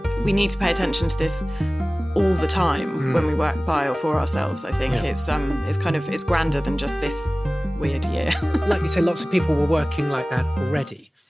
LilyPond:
<<
  \new Staff \with { instrumentName = "Ambient pad" } { \time 4/4 \key ees \lydian \tempo 4 = 154 << { d'''1 | ees'''1~ | ees'''1 | d'''1~ |
d'''1 | ees'''1~ | ees'''1 | } \\ { <bes' g''>1~ | <bes' g''>1~ | <bes' g''>1~ | <bes' g''>1~ |
<bes' g''>1 | <bes' g''>1~ | <bes' g''>1 | } >> }
  \new Staff \with { instrumentName = "Grand piano" } { \time 4/4 \key ees \lydian bes'4. g'8 bes'4 c''8 r8 | ees'8 f'8 r8 g'8 g'8 g'4. | bes'4. g'8 bes'4 c''8 r8 | g'8 f'8 r8 g'8 g'8 g'4. |
bes'4. g'8 bes'4 c''8 r8 | ees'8 f'8 r8 g'8 g'8 g'4. | bes'4. g'8 bes'4 c''8 r8 | }
  \new Staff \with { instrumentName = "Synth pluck" } { \clef bass \time 4/4 \key ees \lydian <g, d g d'>8 d8 g8 bes8 d'8 g,8 d8 g8 | ees8 g8 bes8 ees'8 ees''8 ees8 g8 bes8 | ees8 g8 bes8 ees'8 ees''8 ees8 g8 bes8 | g,8 d8 g8 bes8 d'8 g,8 d8 g8 |
g,8 d8 g8 bes8 d'8 g,8 d8 g8 | ees8 g8 bes8 ees'8 ees''8 ees8 g8 bes8 | ees8 g8 bes8 ees'8 ees''8 ees8 g8 bes8 | }
  \new Staff \with { instrumentName = "808-style bass" } { \clef bass \time 4/4 \key ees \lydian g,,2~ g,,8 g,,4. | ees,4. ees,4. r4 | ees,4. r4 ees,8 g,8 r8 | g,,8. d,8. g,,8. g,8. r4 |
g,,2~ g,,8 g,,4. | ees,4. ees,4. r4 | ees,4. r4 ees,8 g,8 r8 | }
>>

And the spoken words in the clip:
we need to pay attention to this all the time mm. when we work by or for ourselves. I think yeah. it's um it's kind of it's grander than just this weird year. like you say, lots of people were working like that already.